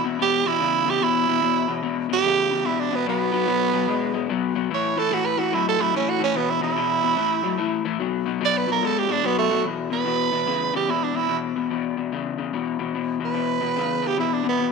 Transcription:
0.04 clean electric guitar E2 B2
0.19 clean electric guitar E2 B2, tenor saxophone G4
0.45 clean electric guitar E2 B2, tenor saxophone E4
0.60 clean electric guitar E2 C#3
0.86 clean electric guitar E2 C#3
0.90 tenor saxophone G4
1.01 clean electric guitar E2 B2, tenor saxophone E4
1.27 clean electric guitar E2 B2
1.42 clean electric guitar E2 B2
1.68 clean electric guitar E2 B2
1.83 clean electric guitar E2 B2
2.09 clean electric guitar E2 B2
2.13 tenor saxophone G4
2.24 clean electric guitar E2 C#3
2.50 clean electric guitar E2 C#3
2.65 clean electric guitar E2 B2, tenor saxophone E4
2.80 tenor saxophone D4
2.91 clean electric guitar E2 B2
2.95 tenor saxophone B3
3.06 clean electric guitar B2 F#3, tenor saxophone B3
3.32 clean electric guitar B2 F#3
3.47 clean electric guitar B2 F#3
3.73 clean electric guitar B2 F#3
3.88 clean electric guitar B2 G#3
4.14 clean electric guitar B2 G#3
4.29 clean electric guitar B2 F#3
4.55 clean electric guitar B2 F#3
4.71 clean electric guitar A2 E3, tenor saxophone C#5
4.97 clean electric guitar A2 E3, tenor saxophone A4
5.11 clean electric guitar A2 E3, tenor saxophone F#4
5.26 tenor saxophone B4
5.38 clean electric guitar A2 E3, tenor saxophone F#4
5.52 clean electric guitar A2 F#3, tenor saxophone E4
5.69 tenor saxophone A4
5.78 clean electric guitar A2 F#3, tenor saxophone E4
5.94 clean electric guitar A2 E3, tenor saxophone C#4
6.10 tenor saxophone F#4
6.20 clean electric guitar A2 E3
6.24 tenor saxophone C#4
6.35 clean electric guitar E2 B2, tenor saxophone B3
6.50 tenor saxophone E4
6.61 clean electric guitar E2 B2, tenor saxophone E4
6.76 clean electric guitar E2 B2
7.02 clean electric guitar E2 B2
7.16 clean electric guitar A2 E3
7.43 clean electric guitar A2 F#3
7.58 clean electric guitar A2 E3
7.85 clean electric guitar A2 E3
8.00 clean electric guitar B2 F#3
8.26 clean electric guitar B2 F#3
8.41 clean electric guitar B2 F#3
8.45 tenor saxophone D5
8.58 tenor saxophone B4
8.67 clean electric guitar B2 F#3
8.72 tenor saxophone A#4
8.82 clean electric guitar B2 G#3, tenor saxophone A4
8.99 tenor saxophone G4
9.09 clean electric guitar B2 G#3, tenor saxophone D4
9.24 clean electric guitar B2 F#3, tenor saxophone B3
9.39 tenor saxophone A3
9.50 clean electric guitar B2 F#3
9.64 clean electric guitar E2 B2
9.90 clean electric guitar E2 B2, tenor saxophone B4
10.05 clean electric guitar E2 B2
10.32 clean electric guitar E2 B2
10.46 clean electric guitar E2 C#3
10.73 clean electric guitar E2 C#3, tenor saxophone G4
10.88 clean electric guitar E2 B2, tenor saxophone E4
11.04 tenor saxophone D4
11.14 clean electric guitar E2 B2, tenor saxophone E4
11.29 clean electric guitar E2 B2
11.56 clean electric guitar E2 B2
11.71 clean electric guitar E2 B2
11.97 clean electric guitar E2 B2
12.12 clean electric guitar E2 C#3
12.38 clean electric guitar E2 C#3
12.53 clean electric guitar E2 B2
12.79 clean electric guitar E2 B2
12.94 clean electric guitar E2 B2
13.20 clean electric guitar E2 B2
13.25 tenor saxophone B4
13.34 clean electric guitar E2 B2
13.61 clean electric guitar E2 B2
13.76 clean electric guitar E2 C#3
14.02 clean electric guitar E2 C#3
14.07 tenor saxophone G4
14.17 clean electric guitar E2 B2, tenor saxophone E4
14.34 tenor saxophone D4
14.43 clean electric guitar E2 B2
14.49 tenor saxophone B3
14.59 clean electric guitar E2 B2

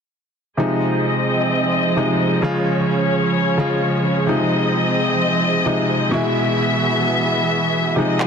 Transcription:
0.57 grand piano C3 F3 G#3 D#4, string section F3 C4 G#4 D#5
1.96 grand piano C3 F3 G#3 D#4
2.42 grand piano C#3 F3 G#3 F4, string section C#4 C#5
3.57 grand piano C#3 F3 G#3 F4
4.27 grand piano C3 F3 G#3 D#4, string section C4 D#5
5.66 grand piano C3 F3 G#3 D#4
6.11 grand piano B2 E3 G#3 E4, string section E3 B3 E5
7.96 grand piano C3 F3 G#3 D#4, string section F3 C4 D#5
8.20 clap

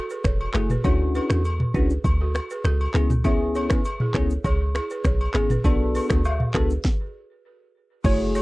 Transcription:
0.10 balafon G#4 B4, shaker
0.24 log drum bass E1, balafon A4 C#5, finger snap, kick, cross-stick, shaker
0.41 high agogo
0.54 log drum bass F#1, tine electric piano A3 E4 F#4 G#4, balafon F#4 A4, finger snap, cross-stick, clap, shaker
0.70 balafon G#4 B4, mid tom, shaker
0.84 log drum bass D2, tine electric piano C#4 D4 E4 F#4, balafon A4 C#5, kick, high agogo, shaker
1.15 balafon G#4 B4, high agogo, shaker
1.30 log drum bass E2, balafon F#4 A4, finger snap, cross-stick, shaker
1.45 high agogo, shaker
1.60 mid tom
1.74 log drum bass C#2, tine electric piano C#4 D4 E4 F#4, balafon G#4 B4, kick, shaker
1.90 shaker
2.04 log drum bass D2, kick, high agogo, shaker
2.21 balafon F#4 A4
2.35 finger snap, cross-stick, high agogo, shaker
2.50 balafon G#4 B4, shaker
2.64 log drum bass C#2, balafon F#4 A4, finger snap, cross-stick, shaker
2.81 high agogo
2.94 log drum bass C#2, tine electric piano B3 C#4 E4 G#4, finger snap, cross-stick, clap, shaker
3.10 mid tom, shaker
3.24 tine electric piano B3 C#4 E4 G#4, balafon C#5 E5, kick, high agogo, shaker
3.55 balafon A4 C#5, high agogo, shaker
3.70 log drum bass G#1, balafon G#4 B4, finger snap, kick, cross-stick, shaker
3.85 high agogo, shaker
4.00 balafon E4 G#4, mid tom
4.14 log drum bass C#2, tine electric piano B3 C#4 E4 G#4, balafon A4 C#5, finger snap, kick, cross-stick, clap, shaker
4.30 shaker
4.44 log drum bass C#2, balafon G#4 C#5, kick, high agogo, shaker
4.75 balafon E4 G#4, finger snap, cross-stick, high agogo, shaker
4.90 balafon G#4 B4, shaker
5.04 log drum bass B1, balafon G#4 C#5, finger snap, kick, cross-stick, shaker
5.21 high agogo
5.34 log drum bass G#1, tine electric piano B3 C#4 E4 G#4, balafon E4 G#4, finger snap, cross-stick, clap, shaker
5.50 balafon G#4 B4, mid tom, shaker
5.64 log drum bass B1, tine electric piano B3 D4 F#4 A4, balafon B4 D5, kick, high agogo, shaker
5.95 balafon G#4 B4, open hi-hat, high agogo, shaker
6.10 log drum bass D2, balafon F#4 A4, finger snap, kick, cross-stick, shaker
6.25 high agogo, low woodblock, shaker
6.40 mid tom
6.54 log drum bass C#2, tine electric piano B3 D4 F#4 A4, balafon G#4 B4, finger snap, kick, cross-stick, clap, shaker
6.70 shaker
6.85 kick, snare
8.04 log drum bass F#1, tine electric piano A3 E4 F#4 G#4, synth pluck C#5, kick, crash, high agogo, shaker
8.35 balafon A4 C#5, open hi-hat, high agogo, shaker

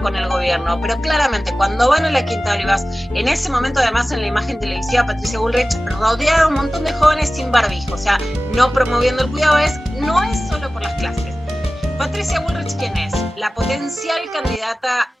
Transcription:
Already playing: grand piano D5
0.00 fingered electric bass A#1, nylon-string guitar A#3 D4 G4 A#4
0.17 grand piano F5
0.31 grand piano G5
0.46 fingered electric bass D2, nylon-string guitar D4 G4 A#4
0.65 fingered electric bass A#1, nylon-string guitar A#3 D4 G4 A#4
0.82 grand piano A#5
0.98 nylon-string guitar D4 G4 A#4
1.12 grand piano A#5
1.32 fingered electric bass A#1, nylon-string guitar A#3 D4 F4 C5
1.47 nylon-string guitar D4 F4 C5, grand piano A5
1.63 grand piano G5
1.97 fingered electric bass F2, nylon-string guitar F3 D4 F4 C5, grand piano F5
2.13 grand piano D#5
2.27 grand piano F5
2.43 fingered electric bass F2
2.62 fingered electric bass F1, nylon-string guitar F3 C4 F4 A4
3.09 fingered electric bass C2, nylon-string guitar C4 F4 A4
3.28 fingered electric bass F1, nylon-string guitar C3
3.61 nylon-string guitar C4 F4 A4
3.93 fingered electric bass C2, nylon-string guitar F3
4.12 nylon-string guitar C4 F4 A4
4.24 grand piano F5
4.60 fingered electric bass G1, nylon-string guitar C3 C4 F4 A4
4.76 grand piano A5
4.89 fingered electric bass A1, grand piano G5
5.25 fingered electric bass A#1, nylon-string guitar A#3 D4 F4 C5, kick, cross-stick, ride
5.54 grand piano F5, cross-stick, ride
5.69 fingered electric bass F2, nylon-string guitar D4, kick, ride
5.73 nylon-string guitar F4 C5
5.90 fingered electric bass G1, nylon-string guitar F3, kick, cross-stick, ride
6.21 nylon-string guitar D4 F4 C5, grand piano D#5, ride
6.37 kick, cross-stick, ride
6.54 fingered electric bass F#1, nylon-string guitar F#3 C#4 F4, grand piano C#5, kick, ride
6.58 nylon-string guitar A#4
6.74 nylon-string guitar C#4 F4 A#4, cross-stick
6.88 grand piano F5, ride
7.03 kick, cross-stick, ride
7.20 fingered electric bass C#2, nylon-string guitar C#3 C#4 F4 A#4, grand piano D#5, kick, ride
7.38 grand piano F5, cross-stick
7.53 grand piano G5, ride
7.67 fingered electric bass C#2, kick, ride
7.88 fingered electric bass G1, nylon-string guitar G3 D4 G4 B4, kick, cross-stick, ride
8.19 nylon-string guitar D4 G4 B4, tenor saxophone A4, cross-stick, ride
8.32 fingered electric bass D2, tenor saxophone B4, kick, ride
8.54 fingered electric bass A1, nylon-string guitar D3, tenor saxophone B4, kick, cross-stick, ride
8.72 nylon-string guitar D4 G4 B4
8.85 tenor saxophone A4, ride
9.01 kick, cross-stick, ride
9.20 fingered electric bass D2, nylon-string guitar D3 A3 C4 F#4, kick, ride
9.37 cross-stick
9.51 nylon-string guitar A3 C4 F#4, grand piano F#5, ride
9.67 kick, cross-stick, ride
9.86 fingered electric bass A1, nylon-string guitar A2, kick, ride
10.02 nylon-string guitar A3 C4 F#4, grand piano A5, cross-stick
10.16 grand piano G5, ride
10.30 fingered electric bass A1, nylon-string guitar G3 A#3 F4, kick, ride
10.51 fingered electric bass D2, nylon-string guitar D3, kick, cross-stick, ride
10.82 grand piano F5, cross-stick, ride
10.96 fingered electric bass D2, nylon-string guitar G3 A#3, kick, ride
11.00 nylon-string guitar F4
11.17 fingered electric bass D2, nylon-string guitar D3, kick, cross-stick, ride
11.48 nylon-string guitar G3 A#3 F4, grand piano D#5, ride
11.64 grand piano D5, kick, cross-stick, ride
11.83 fingered electric bass D#2, nylon-string guitar D#3 G3 C4 D4, grand piano D#5, kick, ride
11.99 nylon-string guitar G3 C4, cross-stick
12.15 ride
12.28 grand piano F5, kick, cross-stick, ride
12.48 fingered electric bass G2, nylon-string guitar D#3 G3 C4 D4, kick, ride
12.66 cross-stick
12.79 grand piano G5, ride
12.93 fingered electric bass G2, kick, ride
13.13 fingered electric bass F2, nylon-string guitar A3 C4 F4, grand piano C5 F5 A5, kick, snare
13.58 fingered electric bass F2, nylon-string guitar A3 C4, grand piano C5 F5 A5, kick, snare
13.62 nylon-string guitar F4
13.80 tenor saxophone F4
13.97 tenor saxophone A4
14.27 tenor saxophone G4
14.44 fingered electric bass F2, nylon-string guitar A3 C4 F4, tenor saxophone A4, grand piano C5 F5 A5, kick, snare

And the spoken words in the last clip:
con el gobierno. Pero claramente, cuando van a la Quinta de Olivas, en ese momento, además, en la imagen televisiva, Patricia Bullrich rodeada de un montón de jóvenes sin barbijo, o sea, no promoviendo el cuidado, es, no es solo por las clases. Patricia Bullrich, ¿quién es? La potencial candidata